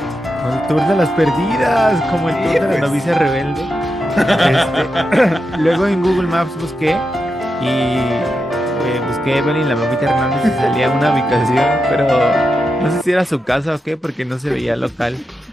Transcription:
X:1
M:6/8
L:1/16
Q:3/8=76
K:F
V:1 name="Grand piano"
z2 e2 f2 g2 f2 b2 | a2 g2 f2 e6 | g4 f2 e2 d2 c2 | A6 z6 |
[cg]2 f2 e2 d f e d c2 | [FBd]2 B2 A2 [DFB]4 d2 | [cg]2 f2 g2 [Acf]2 g2 a2 | [Bdf] d e2 f e [FBd]4 z2 |]
V:2 name="Grand piano" clef=bass
B,,,2 F,,2 D2 F2 D2 B,2 | C,,2 G,,2 C2 G,2 C2 G,2 | D,,2 F,2 [A,F]2 C,,2 C,2 [CG]2 | F,,2 F,2 C2 F2 C2 C,2 |
F,,2 F,2 A,2 F2 A,2 C,2 | F,,2 D,2 B,4 B,2 F,2 | F,,2 C,2 A,2 C2 A,2 F,2 | D,,2 D,2 B,2 D2 B,2 F,2 |]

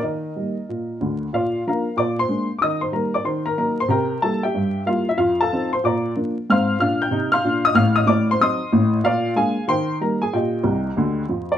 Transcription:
X:1
M:4/4
L:1/16
Q:"Swing" 1/4=186
K:Eb
V:1 name="Upright piano"
[Be]12- [Be]2 z2 | [K:Bb] [Fdf]4 [Bfb]4 [dd']2 [cc']4- [cc'] d' | [ee']2 [cc']2 [Bb]2 [dd']2 [cc']2 [Bb]2 [Bb]2 [cc']2 | [Bgb]4 [Aa]2 [G=eg]6 [Ff]2 [=Ee]2 |
[Ff]2 [Afa]4 [cc']2 [dbd']4 z4 | [K:Eb] [fc'f']4 [ff']2 [gg']4 [fc'f']4 [ee']2 | [ff']2 [ee']2 [dd']2 [cc']2 [ec'e']8 | [Fdf]4 [Afa]4 [cgc']4 [Bb]2 [Aa]2 |
[Geg]12- [Geg]2 d2 |]
V:2 name="Upright piano" clef=bass
E,4 [G,B,E]4 B,,4 [D,,D,]4 | [K:Bb] B,,4 [F,B,D]4 B,,4 [_A,B,D]4 | E,4 [G,B,E]4 E,4 [_G,B,E]4 | C,4 [G,B,=E]4 G,,4 [G,B,E]4 |
F,,4 [F,CE]4 B,,4 [F,B,D]4 | [K:Eb] [A,,C]4 [B,,D]4 [C,E]4 [B,,D]4 | [=A,,,=A,,]4 [A,,,A,,]4 [^F,CE]4 [A,,,A,,]4 | B,,4 [A,B,D]4 E,4 [G,B,E]4 |
B,,4 [C,,C,]4 [D,,D,]4 [F,,F,]4 |]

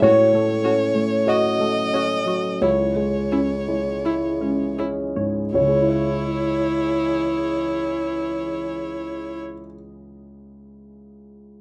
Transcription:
X:1
M:4/4
L:1/16
Q:1/4=39
K:C#m
V:1 name="Violin"
c4 d4 c6 z2 | c16 |]
V:2 name="Ambient pad"
[F,CA]8 [E,Gd]8 | [E,Gd]16 |]
V:3 name="Synth pluck"
F A A c F A c F E z C E E C G c | z16 |]
V:4 name="Viola"
F2 F2 F2 F2 E2 E2 E2 E2 | E16 |]
V:5 name="Grand piano"
c4 d4 c6 z2 | [C,,C,G,CEc]16 |]
V:6 name="Grand piano"
A,, A, C A, F A, C F, C,, G, C G, E G, C G,, | z16 |]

